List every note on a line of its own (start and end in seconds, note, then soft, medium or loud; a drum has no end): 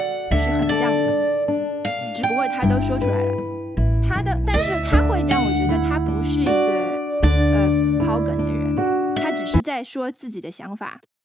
0.00 0.27 F#4 medium
0.00 0.27 A4 medium
0.00 0.31 F#5 medium
0.31 0.68 D2 medium
0.31 1.08 D3 medium
0.31 1.48 D4 medium
0.31 0.61 E5 medium
0.62 0.69 E5 medium
0.69 2.58 A4 medium
0.69 1.42 D5 medium
1.09 muted steel-string acoustic guitar stroke medium
1.48 2.62 D4 medium
1.85 2.23 F5 medium
1.85 muted steel-string acoustic guitar stroke medium
2.23 4.12 G5 medium
2.62 2.99 G1 medium
2.62 3.37 G2 medium
2.62 3.76 E4 medium
3.01 4.89 B4 medium
3.38 muted steel-string acoustic guitar stroke medium
3.77 4.12 A1 medium
3.77 4.88 E4 soft
4.15 4.51 B1 medium
4.15 muted steel-string acoustic guitar stroke medium
4.54 4.89 D2 medium
4.54 5.27 E5 medium
4.92 6.43 D2 medium
4.92 5.69 D3 medium
4.92 5.68 D4 medium
5.31 6.46 F#5 loud
5.68 6.45 E4 medium
5.68 muted steel-string acoustic guitar stroke medium
6.08 7.19 D4 medium
6.46 7.22 F#4 medium
6.46 7.22 D5 medium
6.46 muted steel-string acoustic guitar stroke medium
7.22 8.73 D2 medium
7.22 7.99 D3 medium
7.22 7.99 D4 medium
7.22 8.73 D5 medium
8.00 8.76 E4 medium
8.00 muted steel-string acoustic guitar stroke medium
8.39 9.50 D4 medium
8.77 9.53 F#4 medium
8.77 muted steel-string acoustic guitar stroke medium
9.16 9.60 E5 medium
9.54 9.60 E2 medium
9.54 9.60 E3 medium
9.54 9.60 E4 medium